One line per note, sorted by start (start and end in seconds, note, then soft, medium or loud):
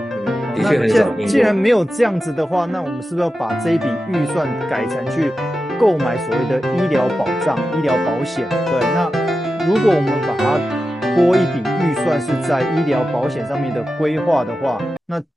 0.00 0.15 A#2 medium
0.00 0.23 C4 medium
0.00 0.11 D5 medium
0.11 0.27 C5 medium
0.26 0.47 C3 medium
0.26 0.46 A#3 medium
0.26 0.43 A#4 medium
0.43 0.59 A4 medium
0.59 0.79 D3 medium
0.59 0.79 C4 medium
0.59 0.79 G4 medium
0.90 3.13 F3 medium
0.90 1.07 D4 medium
0.90 3.12 A4 medium
1.07 1.23 C4 medium
1.23 1.39 A3 medium
1.39 1.55 A#3 medium
1.56 1.76 C4 medium
1.88 2.04 D4 medium
2.04 2.20 E4 medium
2.20 2.36 F4 medium
2.36 2.52 E4 medium
2.52 2.68 D4 medium
2.69 2.84 C4 medium
2.86 3.05 D4 medium
3.18 3.33 E4 medium
3.34 3.48 F4 medium
3.49 4.11 A2 medium
3.49 3.69 F4 medium
3.49 3.65 F5 medium
3.67 3.81 E5 medium
3.81 4.01 E4 medium
3.81 4.01 D5 medium
4.13 4.33 D3 medium
4.13 4.74 F4 medium
4.13 4.28 C5 medium
4.29 4.44 A#4 medium
4.44 4.64 C3 medium
4.44 4.59 A4 medium
4.61 4.75 A#4 medium
4.75 4.95 B2 medium
4.75 5.36 G4 medium
4.75 4.90 B4 medium
4.91 5.06 C5 medium
5.06 5.26 C3 medium
5.06 5.22 D5 medium
5.22 5.37 C5 medium
5.37 5.57 D3 medium
5.37 5.99 D4 medium
5.37 5.53 B4 medium
5.54 5.69 A4 medium
5.69 5.89 F3 medium
5.69 5.89 G4 medium
6.00 6.20 E3 medium
6.00 6.20 E4 medium
6.00 6.15 C5 medium
6.15 6.31 A4 medium
6.31 6.51 D3 medium
6.31 6.51 F4 medium
6.31 6.51 A#4 medium
6.63 6.82 C3 medium
6.63 6.83 G4 medium
6.63 6.79 C5 medium
6.78 6.94 D5 medium
6.94 7.14 G3 medium
6.94 7.14 E4 medium
6.94 7.10 C5 medium
7.10 7.25 A#4 medium
7.26 7.46 F3 medium
7.26 7.46 F4 medium
7.26 7.41 A4 medium
7.41 7.57 A#4 medium
7.57 7.76 E3 medium
7.57 7.77 A#3 medium
7.57 7.72 C5 medium
7.72 7.88 A#4 medium
7.88 8.49 F3 medium
7.88 8.04 C4 medium
7.88 8.50 A4 loud
8.04 8.20 D4 medium
8.20 8.35 E4 medium
8.36 8.51 F4 medium
8.51 8.70 E3 medium
8.51 8.66 C5 loud
8.51 8.70 E5 medium
8.66 8.82 B4 loud
8.81 9.01 F3 medium
8.81 9.01 A4 loud
8.81 9.01 D5 medium
9.13 9.74 E3 medium
9.13 9.29 G4 loud
9.13 9.74 E5 medium
9.28 9.44 F4 loud
9.44 9.60 E4 loud
9.60 9.75 F4 loud
9.75 9.95 D3 medium
9.75 9.91 F#4 loud
9.75 10.37 F#5 medium
9.91 10.07 G4 medium
10.07 10.27 C3 medium
10.07 10.23 A4 loud
10.23 10.39 G4 medium
10.39 11.00 A2 medium
10.39 10.54 F#4 loud
10.39 11.01 C5 medium
10.54 10.70 E4 loud
10.70 10.90 D4 medium
11.02 11.22 B2 medium
11.02 11.18 G4 loud
11.02 11.22 D5 medium
11.18 11.33 E4 medium
11.33 11.53 C3 medium
11.33 11.53 F4 loud
11.33 11.53 E5 medium
11.65 11.85 D3 medium
11.65 11.81 G4 medium
11.65 11.85 F5 medium
11.80 11.96 A4 medium
11.96 12.16 B2 medium
11.96 12.12 G4 medium
11.96 12.16 D5 medium
12.12 12.28 F4 medium
12.28 12.48 C3 medium
12.28 12.44 E4 medium
12.28 12.48 E5 medium
12.44 12.59 F4 medium
12.60 12.80 E3 medium
12.60 12.75 G4 medium
12.60 12.80 A4 medium
12.76 12.92 F4 medium
12.91 13.11 D3 medium
12.91 13.53 E4 medium
12.91 13.07 B4 medium
13.08 13.23 C5 medium
13.23 13.43 C3 medium
13.23 13.39 D5 medium
13.39 13.55 E5 medium
13.54 14.16 D3 medium
13.54 14.16 F4 medium
13.54 13.70 F5 medium
13.70 13.86 E5 medium
13.87 14.06 D5 medium
14.17 14.78 F3 medium
14.17 14.78 D4 medium
14.17 14.33 C5 medium
14.33 14.49 B4 medium
14.49 14.65 A4 medium
14.64 14.80 B4 medium
14.79 14.97 E3 medium
14.79 14.97 C4 medium
14.79 14.95 C5 medium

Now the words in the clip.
嗯，的确很少听过。那既然没有这样子的话，那我们是不是要把这一笔预算改成去购买所谓的医疗保障、医疗保险？对，那如果我们把它拨一笔预算是在医疗保险上面的规划的话，那。